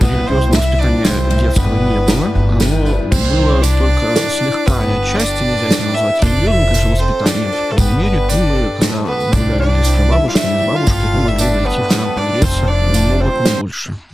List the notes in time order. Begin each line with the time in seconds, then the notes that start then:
0.00 C2 C3 E3 G3 B3 C4 E4 B4 C5, kick, ride, tambourine
0.26 C2 G3 C4 E4 C5 D5
0.52 G3 C4 E4 C5 E5, snare, ride, tambourine
0.79 G3 C4 D4 E4 C5 D5
1.04 C2 G3 C4 E4 C5, snare, ride, tambourine
1.30 G3 C4 E4 C5, ride, tambourine
1.55 G1 G2 G3 B3 D4 E4 B4, kick, ride, tambourine
1.81 G3 D4 E4 B4
2.07 G3 D4 E4 B4, snare, ride, tambourine
2.33 G1 G3 D4 E4 B4
2.59 G3 D4 E4 B4, snare, ride, tambourine
2.73 tambourine
2.85 G3 D4 E4 B4, tambourine
3.11 C2 C3 E3 G3 C4 D4 E4 C5, kick, crash, tambourine
3.63 G3 D4 E4 C5 D5, closed hi-hat, tambourine
4.15 G3 D4 E4 C5, snare, closed hi-hat, tambourine
4.43 tambourine
4.66 G1 G3 B3 D4 G4 A4 B4, kick, closed hi-hat, tambourine
5.16 B3 D4 D5, closed hi-hat, tambourine
5.21 G4 A4
5.70 B3 D4 G4 A4, snare, closed hi-hat, tambourine
5.94 E4 E5, tambourine
6.19 F1 D3 F3 D4 D5, kick, closed hi-hat
6.23 C4 F4 A4 C5, tambourine
6.47 E4 E5
6.74 C4 F4 A4 C5, closed hi-hat, tambourine
6.99 C4 F4 A4 C5
7.03 C4
7.24 C4 D4 F4 A4 C5 D5, snare, closed hi-hat, tambourine
7.52 C4 F4 A4 C5, tambourine
7.71 A3 A4
7.76 G1 G3 B3 D4 G4 A4 B4, kick, closed hi-hat, tambourine
8.03 B3 B4
8.29 D4 G4 A4 B4 D5, closed hi-hat, tambourine
8.55 G4 A4 B4
8.81 D4 G4 A4 B4, snare, closed hi-hat, tambourine
8.95 tambourine
9.05 B3 G4 A4 B4
9.20 tambourine
9.33 C2 C3 G3 C4 D4 E4 G4 C5 D5, kick, closed hi-hat, tambourine
9.58 G3 C4 D4 E4 G4 D5
9.84 G3 C4 D4 E4 G4 C5 D5, closed hi-hat, tambourine
10.09 G3 C4 D4 E4 A4 E5
10.28 F4 F5
10.35 G3 C4 D4 E4 G4 C5 D5 E5, snare, closed hi-hat, tambourine
10.61 G3 C4 D4 E4 D5, tambourine
10.75 F4 F5
10.86 G1 G2 G3 A3 B3 D4 G4 A4 B4, kick, closed hi-hat, tambourine
11.13 G3 A3 B3 D4 F4
11.28 E4 E5
11.38 G3 A3 B3 D4 G4 A4 B4, closed hi-hat, tambourine
11.42 D5
11.64 G3 A3 B3 D4 A4 B4
11.89 G3 A3 B3 D4 G4 A4 B4, snare, closed hi-hat, tambourine
12.16 G3 A3 B3 D4 A4 D5, tambourine
12.42 F1 F2 D3 F3 A3 C4 D4 F4 A4 C5, kick, closed hi-hat, tambourine
12.66 F3 A3 C4 D4 A4 D5
12.93 F3 A3 C4 D4 F4 A4 C5, closed hi-hat, tambourine
13.19 F3 A3 C4 D4 A4 C5
13.45 F3 A3 C4 D4 F4 A4 C5, snare, closed hi-hat, tambourine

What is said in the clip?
Религиозное воспитание воспитания детского не было. Оно было только слегка и отчасти, нельзя это назвать религиозным, конечно, воспитанием в полной мере. Ну, мы, когда гуляли или с прабабушкой, или с бабушкой, мы могли зайти в храм погреться, но вот не больше.